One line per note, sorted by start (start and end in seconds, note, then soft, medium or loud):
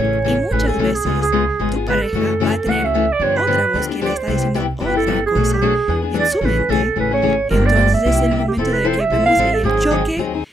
0.00 0.41 A1 medium
0.00 0.17 C#3 medium
0.00 0.17 E3 medium
0.00 0.17 A3 medium
0.00 0.17 C#4 medium
0.00 0.17 G#4 medium
0.00 0.53 C#5 medium
0.24 0.35 C#3 medium
0.24 0.35 E3 medium
0.24 0.36 A3 medium
0.24 0.36 C#4 medium
0.24 0.36 G#4 medium
0.51 0.74 A1 medium
0.51 0.67 C#3 medium
0.51 0.67 E3 medium
0.51 0.67 A3 medium
0.51 0.67 C#4 medium
0.51 0.66 G#4 medium
0.51 0.69 B4 medium
0.67 0.78 A3 soft
0.67 0.78 C#4 soft
0.67 0.78 G#4 soft
0.67 0.97 A4 medium
0.77 1.01 B1 medium
0.77 0.89 C#3 medium
0.77 0.89 E3 medium
0.77 0.89 A3 medium
0.77 0.90 C#4 medium
0.77 0.90 G#4 medium
0.95 1.21 G#4 medium
1.05 1.49 C#2 medium
1.05 1.24 C#3 medium
1.05 1.24 G#3 medium
1.05 1.25 B3 medium
1.05 1.25 F4 medium
1.05 1.25 G#4 medium
1.22 1.72 G#4 medium
1.32 1.43 C#3 medium
1.32 1.43 G#3 medium
1.32 1.43 B3 medium
1.32 1.43 F4 medium
1.32 1.43 G#4 medium
1.59 2.03 G#1 medium
1.59 1.74 C#3 medium
1.59 1.74 G#3 medium
1.59 1.74 B3 medium
1.59 1.74 F4 medium
1.59 1.74 G#4 medium
1.75 1.87 B3 soft
1.75 1.87 F4 soft
1.75 1.86 G#4 medium
1.87 1.97 C#3 medium
1.87 1.97 G#3 medium
1.87 1.97 B3 medium
1.87 1.97 F4 medium
1.87 1.97 G#4 medium
1.87 2.04 B4 medium
2.03 2.71 A4 medium
2.13 2.56 F#2 medium
2.13 2.32 C#3 medium
2.13 2.32 E3 medium
2.13 2.33 A3 medium
2.13 2.32 C#4 medium
2.13 2.33 F#4 medium
2.40 2.50 C#3 medium
2.40 2.51 E3 medium
2.40 2.51 A3 medium
2.40 2.51 C#4 medium
2.40 2.51 F#4 medium
2.66 3.09 C#2 medium
2.66 2.81 C#3 medium
2.66 2.81 E3 medium
2.66 2.82 A3 medium
2.66 2.82 C#4 medium
2.66 2.81 F#4 medium
2.66 2.86 F#5 medium
2.82 2.93 A3 soft
2.82 2.94 C#4 soft
2.82 2.94 F#4 medium
2.82 3.14 E5 medium
2.94 3.04 C#3 medium
2.94 3.05 E3 medium
2.94 3.04 A3 medium
2.94 3.05 C#4 medium
2.94 3.05 F#4 medium
3.12 3.25 D5 medium
3.20 3.63 G2 medium
3.20 3.39 D3 medium
3.20 3.39 F3 medium
3.20 3.39 B3 medium
3.20 3.39 D4 medium
3.20 3.40 G4 medium
3.20 3.38 C#5 medium
3.37 3.90 B4 medium
3.47 3.58 D3 medium
3.47 3.58 F3 medium
3.47 3.58 B3 medium
3.47 3.58 D4 medium
3.47 3.58 G4 medium
3.74 4.17 D2 medium
3.74 3.89 D3 medium
3.74 3.89 F3 medium
3.74 3.89 B3 medium
3.74 3.89 D4 medium
3.74 3.88 G4 medium
3.89 4.00 B3 soft
3.89 4.00 D4 soft
3.89 4.01 G4 medium
4.01 4.11 D3 medium
4.01 4.12 F3 medium
4.01 4.12 B3 medium
4.01 4.12 D4 medium
4.01 4.12 G4 medium
4.01 4.19 D5 medium
4.17 4.55 C5 medium
4.27 4.71 C2 medium
4.27 4.46 C3 medium
4.27 4.46 G3 medium
4.27 4.46 B3 medium
4.27 4.46 E4 medium
4.27 4.46 G4 medium
4.55 4.65 C3 medium
4.55 4.65 G3 medium
4.55 4.65 B3 medium
4.55 4.65 E4 medium
4.55 4.65 G4 medium
4.80 5.25 G1 medium
4.80 4.95 C3 medium
4.80 4.96 G3 medium
4.80 4.95 B3 medium
4.80 4.94 E4 medium
4.80 4.92 G4 medium
4.85 4.96 B4 medium
4.93 5.07 B3 soft
4.93 5.07 E4 soft
4.93 5.06 G4 soft
4.93 5.22 A4 medium
5.07 5.18 C3 medium
5.07 5.18 G3 medium
5.07 5.19 B3 medium
5.07 5.18 E4 medium
5.07 5.18 G4 medium
5.27 5.50 G#4 medium
5.35 5.79 B1 medium
5.35 5.54 B2 medium
5.35 5.54 F#3 medium
5.35 5.54 A3 medium
5.35 5.54 D4 medium
5.35 5.54 F#4 medium
5.54 6.02 G#4 medium
5.61 5.72 B2 medium
5.61 5.72 F#3 medium
5.61 5.73 A3 medium
5.61 5.73 D4 medium
5.61 5.73 F#4 medium
5.88 6.32 E2 medium
5.88 6.03 E3 medium
5.88 6.03 B3 medium
5.88 6.02 D4 medium
5.88 6.01 G#4 medium
6.02 6.13 B3 soft
6.02 6.14 D4 soft
6.02 6.14 G#4 medium
6.14 6.25 E3 medium
6.14 6.25 B3 medium
6.14 6.26 D4 medium
6.14 6.26 G#4 medium
6.19 6.34 D5 medium
6.33 6.47 C#5 medium
6.41 6.63 A1 medium
6.41 6.60 C#3 medium
6.41 6.61 E3 medium
6.41 6.61 A3 medium
6.41 6.61 C#4 medium
6.41 6.61 G#4 medium
6.45 6.72 B4 medium
6.69 6.92 B1 medium
6.69 6.80 C#3 medium
6.69 6.80 E3 medium
6.69 6.80 A3 medium
6.69 6.80 C#4 medium
6.69 6.81 G#4 medium
6.69 6.97 A4 medium
6.96 7.19 A1 medium
6.96 7.11 C#3 medium
6.96 7.11 E3 medium
6.96 7.11 A3 medium
6.96 7.10 C#4 medium
6.96 7.09 G#4 medium
7.00 7.12 B4 medium
7.11 7.22 A3 soft
7.11 7.22 C#4 soft
7.11 7.22 G#4 soft
7.11 7.49 C#5 medium
7.22 7.46 G#1 medium
7.22 7.33 C#3 medium
7.22 7.33 E3 medium
7.22 7.33 A3 medium
7.22 7.34 C#4 medium
7.22 7.34 G#4 medium
7.50 7.94 G1 medium
7.50 7.69 D3 medium
7.50 7.69 F3 medium
7.50 7.69 A#3 medium
7.50 7.70 D4 medium
7.50 7.70 G4 medium
7.50 7.68 A#4 medium
7.66 7.93 D5 medium
7.76 7.87 D3 medium
7.76 7.87 F3 medium
7.76 7.87 A#3 medium
7.76 7.87 D4 medium
7.76 7.87 G4 medium
7.94 8.43 E5 medium
8.05 8.48 C2 medium
8.05 8.19 C3 medium
8.05 8.19 G3 medium
8.05 8.20 A#3 medium
8.05 8.19 E4 medium
8.05 8.17 G4 medium
8.18 8.30 A#3 soft
8.18 8.30 E4 soft
8.18 8.30 G4 soft
8.30 8.41 C3 medium
8.30 8.41 G3 medium
8.30 8.41 A#3 medium
8.30 8.41 E4 medium
8.30 8.41 G4 medium
8.48 8.53 G4 medium
8.57 9.00 F1 medium
8.57 8.76 F3 medium
8.57 8.76 C4 medium
8.57 8.76 E4 medium
8.57 8.77 A4 medium
8.57 8.75 A4 medium
8.73 8.89 B4 medium
8.84 8.94 F3 medium
8.84 8.95 C4 medium
8.84 8.95 E4 medium
8.84 8.95 A4 medium
8.84 9.01 C5 medium
9.00 9.25 E5 loud
9.10 9.34 B1 medium
9.10 9.26 F3 medium
9.10 9.26 C4 medium
9.10 9.26 E4 medium
9.10 9.25 A4 medium
9.26 9.38 C4 soft
9.26 9.38 E4 soft
9.26 9.38 A4 medium
9.26 9.56 F5 loud
9.37 9.60 A1 medium
9.37 9.49 F3 medium
9.37 9.49 C4 medium
9.37 9.49 E4 medium
9.37 9.49 A4 loud
9.54 9.65 A4 medium
9.63 10.07 G#1 medium
9.63 9.83 D#3 medium
9.63 9.83 F#3 medium
9.63 9.83 C4 medium
9.63 9.83 D#4 medium
9.63 10.15 G#4 medium
9.63 9.83 G#4 medium
9.91 10.01 D#3 medium
9.91 10.01 F#3 medium
9.91 10.02 C4 medium
9.91 10.02 D#4 medium
9.91 10.02 G#4 medium
10.17 10.45 D#2 medium
10.17 10.32 D#3 medium
10.17 10.33 F#3 medium
10.17 10.33 C4 medium
10.17 10.33 D#4 medium
10.17 10.32 G#4 medium
10.34 10.43 C4 soft
10.34 10.44 D#4 soft
10.34 10.44 G#4 soft